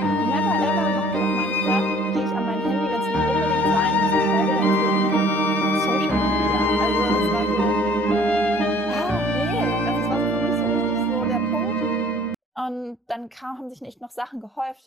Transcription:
X:1
M:3/4
L:1/8
Q:1/4=60
K:Eb
V:1 name="Violin"
b2 e'2 z2 | b3 c' d'2 | c'3 b a2 | g2 f2 e2 |]
V:2 name="Violin"
B d c2 B2- | B2 G2 B G | A B c2 f e | d c d B c2 |]
V:3 name="Grand piano"
G,, [G,EB] [G,EB] [G,EB] [G,EB] [G,EB] | E,, [G,EB] [G,EB] [G,EB] [G,EB] [G,EB] | C,, [A,EA] [A,EA] [A,EA] [A,EA] [A,EA] | B,,, [B,DF] [B,DF] [B,DF] G,, [B,EB] |]
V:4 name="Viola"
E6 | E6- | E6 | D4 E2 |]
V:5 name="Cello" clef=bass
G,6 | G,6 | A,6 | B,6 |]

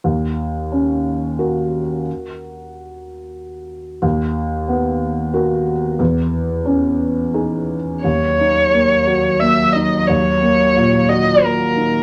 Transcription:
X:1
M:3/4
L:1/8
Q:1/4=90
K:D#phr
V:1 name="Violin"
z6 | z6 | z6 | z6 |
c4 e d | c3 d A2 |]
V:2 name="Felt piano"
D,,2 C2 [FA]2- | [FA]6 | D,,2 B,2 [FA]2 | E,,2 C2 [DG]2 |
D,, D A, F A, D | D,, A, A,, F A, D |]
V:3 name="Cello" clef=bass
z6 | z6 | z6 | z6 |
F,6- | F,6 |]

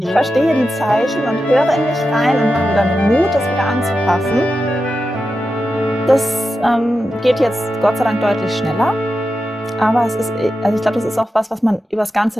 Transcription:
X:1
M:6/8
L:1/16
Q:3/8=65
K:Amix
V:1 name="Recorder"
c3 d c2 c3 d e2 | =f3 e f4- f g f2 | d3 e d2 d3 c B2 | A6 z6 |
A12- | A12 |]
V:2 name="Viola"
E6 E6 | D12 | D6 D6 | C8- C2 z2 |
C12- | C12 |]
V:3 name="Lute"
z6 [A,EA]6 | z6 [A,DA]6 | z6 [B,DG]6 | z6 [A,CE]6 |
[A,,A,CEc]12- | [A,,A,CEc]12 |]
V:4 name="Lute" clef=bass
A,,6 C,6 | D,6 =F,,6 | G,,6 B,,6 | A,,8- A,,2 z2 |
z12 | z12 |]
V:5 name="Bassoon"
A,6 A,6 | A,12 | B,6 B,6 | A,8- A,2 z2 |
A,12- | A,12 |]
V:6 name="Cello" clef=bass
A,,6 C,6 | D,6 =F,,6 | G,,6 B,,6 | A,,8- A,,2 z2 |
A,,12- | A,,12 |]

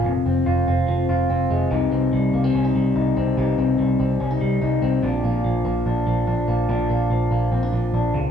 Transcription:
X:1
M:4/4
L:1/16
Q:1/4=145
K:Cphr
V:1 name="Clean electric guitar"
F,,2 C2 F2 C2 F,2 F2 C2 A,2 | [C,E]2 C2 G,2 B, C D E G,2 E2 C2 | [C,E]2 C2 G,2 C2 D E G,2 E2 C2 | [B,,=D]2 B,2 F,2 B,2 D2 F,2 D2 B,2 |
[B,,=D]2 B,2 F,2 B,2 C D F,2 D2 _D,2 |]
V:2 name="Picked electric bass" clef=bass
F,,,2 F,,,2 F,,,2 F,,,2 F,,,2 F,,,2 F,,,2 F,,,2 | C,,2 C,,2 C,,2 C,,2 C,,2 C,,2 C,,2 C,,2 | C,,2 C,,2 C,,2 C,,2 C,,2 C,,2 C,,2 C,,2 | B,,,2 B,,,2 B,,,2 B,,,2 B,,,2 B,,,2 B,,,2 B,,,2 |
B,,,2 B,,,2 B,,,2 B,,,2 B,,,2 B,,,2 B,,,2 D,,2 |]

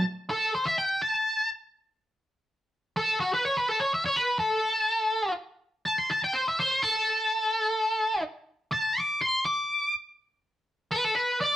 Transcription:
X:1
M:4/4
L:1/16
Q:1/4=124
K:D
V:1 name="Lead electric guitar"
z2 A2 =c e g2 a4 z4 | z8 A2 F B c B A c | e c B2 A8 z4 | a =c' a g =c e c2 A8- |
A4 z4 a2 d'2 =c'2 d'2- | d'2 z8 B A B2 d2 |]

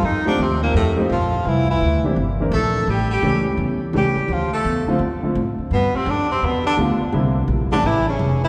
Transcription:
X:1
M:4/4
L:1/8
Q:"Swing" 1/4=169
K:Cmix
V:1 name="Tenor saxophone"
_E D C B, A, z F2 | E E2 z3 A2 | G G2 z3 G2 | F A2 z4 z |
=B, C D C B, D z2 | z3 D E ^C2 E |]
V:2 name="Grand piano"
z [F,A,C_EG]3 z [F,A,CEG] z2 | z3 [E,B,CDG] z [E,B,CDB] z2 | z2 [E,G,A,^CG]3 z [E,G,A,CG] z | z3 [D,F,A,CF] z [D,F,A,CF] z2 |
z6 [D,G,A,=B,F] z | [D,G,B,CE] z2 [E,G,A,_DG] z4 |]
V:3 name="Baritone saxophone" clef=bass
_E, D, C, B,, A,, z F,2 | E, E,2 z3 A,2 | G, G,2 z3 G,2 | F, A,2 z4 z |
=B,, C, D, C, B,, D, z2 | z3 D, E, ^C,2 E, |]
V:4 name="Upright bass" clef=bass
F,,2 _E,,2 F,,2 B,,,2 | C,,2 D,,2 G,,,2 B,,,2 | A,,,2 ^C,,2 E,,2 C,, z | D,,2 E,, z F,, z A,, z |
G,, z F,,2 E,,2 D,, z | C,,2 B,,, z A,,,2 F,,,2 |]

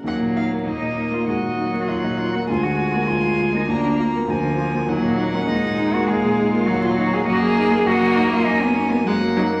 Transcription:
X:1
M:4/4
L:1/16
Q:1/4=100
K:Ebm
V:1 name="Violin"
g2 f2 e4 e4 g4 | a8 b4 a4 | g8 f8 | e4 e4 a4 g4 |]
V:2 name="Cello"
B,4 E3 F G4 F E F G | F G3 F3 E =D2 B, C B,4 | B,3 D E3 G A3 F G F G A | G A3 G3 F E C D C B,4 |]
V:3 name="Grand piano" clef=bass
E,, B,, E B, E,, B,, E B, E,, B,, E B, E,, B,, E B, | =D,, =D, F B, D,, D, F B, D,, D, F B, D,, D, F B, | E,, B,, E B, E,, B,, E B, E,, B,, E B, E,, B,, E B, | G,, G, E B, G,, G, E B, G,, G, E B, G,, G, E B, |]
V:4 name="Viola" clef=bass
G,4 B,4 A,2 G,6 | A,8 B,4 F,4 | G,4 A,8 G,4 | B,4 B,8 A,2 G,2 |]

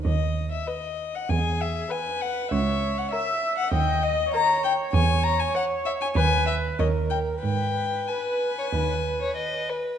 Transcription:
X:1
M:4/4
L:1/16
Q:1/4=97
K:G#m
V:1 name="Violin"
d3 e d3 f g2 e2 g2 f2 | e3 f e3 f =g2 d2 a2 g2 | g2 a g f2 e g g2 e2 d2 =g2 | =g4 ^g8- g2 z2 |]
V:2 name="Viola"
z8 G4 B4 | c4 e4 d4 c4- | c8 B4 A4 | B12- B2 z2 |]
V:3 name="Violin"
z4 B4 z4 B4 | z4 A4 z4 A4 | z4 c4 B4 c4 | z4 B3 c B3 c d2 B2 |]
V:4 name="Cello" clef=bass
D,,4 z4 E,,4 z4 | C,,4 z4 D,,4 z4 | E,,4 z4 D,,4 D,,4 | G,,4 z4 D,,4 z4 |]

